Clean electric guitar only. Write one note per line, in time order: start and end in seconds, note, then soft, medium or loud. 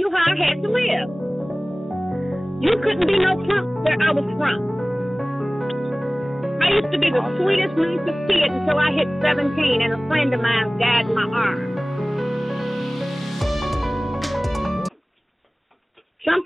0.26 1.28 D3 medium
0.47 1.48 F#3 medium
0.68 1.69 A3 medium
1.09 1.91 D5 medium
1.29 1.91 D3 medium
1.49 1.91 F#3 medium
1.70 1.91 A3 medium
1.91 2.93 F#2 medium
2.12 3.13 C#3 medium
2.32 3.34 F#3 medium
2.73 3.55 C#4 medium
2.94 3.55 F#2 medium
3.14 3.55 C#3 medium
3.35 3.55 F#3 medium
3.56 4.57 B2 medium
3.76 4.78 D3 medium
3.97 4.98 F#3 medium
4.37 5.19 C#4 medium
4.58 5.20 B2 medium
4.79 5.20 D3 medium
4.99 5.19 F#3 medium
5.20 6.21 C#3 medium
5.41 6.42 F3 medium
5.60 6.62 G#3 medium
6.02 6.84 C#4 medium
6.22 6.83 C#3 medium
6.43 6.84 F3 medium
6.63 6.84 G#3 medium
6.84 7.85 D3 loud
7.04 8.06 F#3 medium
7.25 8.26 A3 medium
7.66 8.48 D5 medium
7.87 8.48 D3 medium
8.07 8.48 F#3 medium
8.28 8.48 A3 medium
8.48 9.50 F#2 medium
8.69 9.70 C#3 medium
8.90 9.91 F#3 medium
9.31 10.13 C#4 medium
9.51 10.13 F#2 medium
9.72 10.13 C#3 medium
9.92 10.13 F#3 medium
10.13 11.14 B2 medium
10.33 11.35 D3 medium
10.54 11.55 F#3 medium
10.95 11.77 C#4 medium
11.15 11.77 B2 medium
11.36 11.77 D3 medium
11.57 11.77 F#3 medium
11.77 12.78 C#3 medium
11.98 12.99 F3 medium
12.18 13.20 G#3 medium
12.59 13.41 C#4 medium
12.80 13.41 C#3 medium
13.00 13.41 F3 medium
13.21 13.41 G#3 medium
13.41 14.43 D3 loud
13.62 14.65 F#4 medium
13.83 14.84 A3 medium
14.24 14.89 D5 loud
14.44 14.89 D3 medium
14.64 14.89 F#3 medium
14.85 14.89 A3 medium